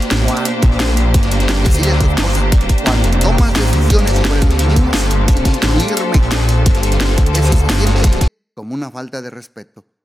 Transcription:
Already playing: A#3 D4 G4 C5 F5 A#5
0.02 closed hi-hat
0.11 A1, snare, closed hi-hat
0.28 closed hi-hat
0.37 closed hi-hat
0.45 closed hi-hat
0.62 A#1, kick, closed hi-hat
0.72 closed hi-hat
0.80 snare, closed hi-hat
0.97 closed hi-hat
1.14 G1, kick, closed hi-hat
1.23 snare, closed hi-hat
1.31 closed hi-hat
1.40 snare, closed hi-hat
1.48 snare, closed hi-hat
1.65 D2, kick, snare, closed hi-hat
1.75 snare, closed hi-hat
1.83 closed hi-hat
1.92 snare
2.00 kick, closed hi-hat
2.18 G1, snare, closed hi-hat
2.27 closed hi-hat
2.35 G1, closed hi-hat
2.52 kick, closed hi-hat
2.61 closed hi-hat
2.69 kick, closed hi-hat
2.78 closed hi-hat
2.86 A1, snare, closed hi-hat
3.04 F1, closed hi-hat
3.13 closed hi-hat
3.21 closed hi-hat
3.38 kick, closed hi-hat
3.48 closed hi-hat
3.55 A1, snare, closed hi-hat
3.73 D2, closed hi-hat
3.90 G1 A4, kick, closed hi-hat
3.98 snare, closed hi-hat
4.07 closed hi-hat
4.16 C6, snare, closed hi-hat
4.24 snare, closed hi-hat
4.41 D2, kick, snare, closed hi-hat
4.50 snare, closed hi-hat
4.59 closed hi-hat
4.68 snare
4.76 kick, closed hi-hat
4.93 G1, snare, closed hi-hat
5.02 closed hi-hat
5.10 G1, closed hi-hat
5.28 kick, closed hi-hat
5.37 closed hi-hat
5.45 kick, snare, closed hi-hat
5.54 closed hi-hat
5.62 A1, snare, closed hi-hat
5.80 closed hi-hat
5.88 closed hi-hat
5.97 closed hi-hat
6.14 A#1, kick, closed hi-hat
6.23 closed hi-hat
6.31 snare, closed hi-hat
6.49 closed hi-hat
6.66 G1, kick, closed hi-hat
6.75 snare, closed hi-hat
6.83 closed hi-hat
6.92 snare, closed hi-hat
7.00 snare, closed hi-hat
7.17 D2, kick, snare, closed hi-hat
7.26 closed hi-hat
7.34 closed hi-hat
7.44 snare
7.52 kick, closed hi-hat
7.70 G1, snare, closed hi-hat
7.78 closed hi-hat
7.86 G1, snare, closed hi-hat
7.95 snare, closed hi-hat
8.04 kick, snare, closed hi-hat
8.12 closed hi-hat
8.21 kick, snare, closed hi-hat

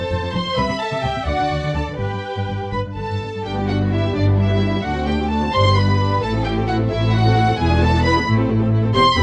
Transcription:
Already playing: A4 C5 A5
0.10 F1 F2
0.22 F2
0.33 F1 F2 C5 C6
0.46 F2
0.56 C2 C3 B4 E5 B5
0.69 C3
0.79 A4 A5
0.92 C3
1.03 C2 C3 G4 G5
1.16 C3
1.27 D2 D3 F#4 D5 F#5
1.39 D3
1.51 D2 D3
1.63 D3
1.74 D2 D3 A4 A5
1.87 D3
1.99 G1 G2 G4 B4 G5
2.12 G2
2.36 G2
2.48 G1 G2
2.61 G2
2.72 G1 G2 B4 B5
2.85 G2
2.96 G1 G2 A4 A5
3.09 G2
3.21 G1 G2
3.34 G2
3.44 G1 G2 G3 D4 G4 G5
3.57 B3 G4
3.68 G3 D4 F#4 F#5
3.80 B3 G4
3.91 G3 D4 E4 E5
4.03 B3 G4
4.14 G1 G2 G3 D4 D5
4.26 B3 G4
4.38 G3 D4 E4 E5
4.50 B3 G4
4.61 G3 D4
4.72 B3 G4
4.84 D2 A3 D4 F#4 F#5
4.95 C4 F#4
5.06 A3 D4 G4 G5
5.19 C4 F#4
5.30 A3 D4 A4 A5
5.42 C4 F#4
5.53 G1 G2 G3 D4 C5 C6
5.66 B3 G4
5.76 G3 D4 B4 B5
5.89 B3 G4
6.00 G3 D4
6.11 B3 G4
6.22 A1 A2 A3 E4 A4 A5
6.34 C4 A4
6.44 A3 E4 G4 G5
6.56 C4 A4
6.67 A3 E4 F#4 F#5
6.79 C4 A4
6.90 A1 A2 A3 E4 E5
7.02 C4 A4
7.12 A3 E4 F#4 F#5
7.25 C4 A4
7.36 A3 E4
7.48 C4 A4
7.58 E1 E2 B3 E4 G#4 G#5
7.71 D4 G#4
7.81 B3 E4 A4 A5
7.93 D4 G#4
8.04 B3 E4 B4 B5
8.15 D4 G#4
8.27 A1 A2 A3 E4
8.38 C4 A4
8.49 A3 E4
8.61 C4 A4
8.72 A3 E4
8.83 C4 A4
8.94 E1 E2 C4 G4 C5 C6
9.16 E1 E2 C4 G4 B4 B5

